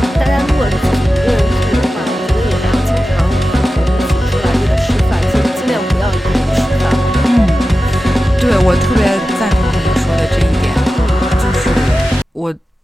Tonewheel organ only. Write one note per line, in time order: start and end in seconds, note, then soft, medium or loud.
0.15 0.23 E3 medium
0.26 0.37 F#3 medium
0.38 0.46 F#3 loud
0.49 0.59 F#3 medium
0.61 0.68 B3 medium
0.72 0.76 F#3 medium
0.83 0.91 F#3 loud
1.39 1.72 F#3 medium
1.74 1.81 B3 medium
1.96 2.04 E3 medium
2.07 2.18 F#3 medium
2.19 2.26 F#3 loud
2.30 2.40 F#3 medium
2.41 2.49 B3 medium
2.52 2.57 F#3 medium
2.63 2.71 F#3 loud
3.19 3.52 F#3 medium
3.54 3.61 B3 medium
3.76 3.84 E3 medium
3.87 3.98 F#3 medium
3.99 4.06 F#3 loud
4.10 4.20 F#3 medium
4.21 4.29 B3 medium
4.32 4.37 F#3 medium
4.44 4.52 F#3 loud
5.00 5.10 F#3 medium
5.22 5.31 F#3 loud
5.34 5.42 A3 medium
5.57 5.61 F#3 medium
5.68 5.78 E3 medium
5.79 5.89 F#3 loud
5.90 6.01 F#3 medium
6.02 6.10 B3 medium
6.13 6.18 F#3 medium
6.25 6.32 F#3 loud
6.80 7.13 F#3 medium
7.14 7.22 B3 medium
7.37 7.45 E3 medium
7.48 7.58 F#3 medium
7.59 7.67 F#3 loud
7.70 7.81 F#3 medium
7.82 7.90 B3 medium
7.93 7.98 F#3 medium
8.05 8.12 F#3 loud
8.61 8.94 F#3 medium
8.95 9.03 B3 medium
9.18 9.25 E3 medium
9.29 9.39 F#3 medium
9.40 9.48 F#3 loud
9.51 9.62 F#3 medium
9.63 9.70 B3 medium
9.73 9.78 F#3 medium
9.85 9.93 F#3 loud
10.41 10.74 F#3 medium
10.75 10.83 B3 medium
10.98 11.06 E3 medium
11.09 11.19 F#3 medium
11.20 11.28 F#3 loud
11.31 11.42 F#3 medium
11.43 11.51 B3 medium
11.54 11.59 F#3 medium
11.65 11.73 F#3 loud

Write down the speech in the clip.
大家如果是自己一个人住的话，我觉得也要经常和朋友一起出来约着吃饭，就尽量不要一个人吃饭，好吗？嗯，对，我特别赞同你说的这一点。嗯，就是我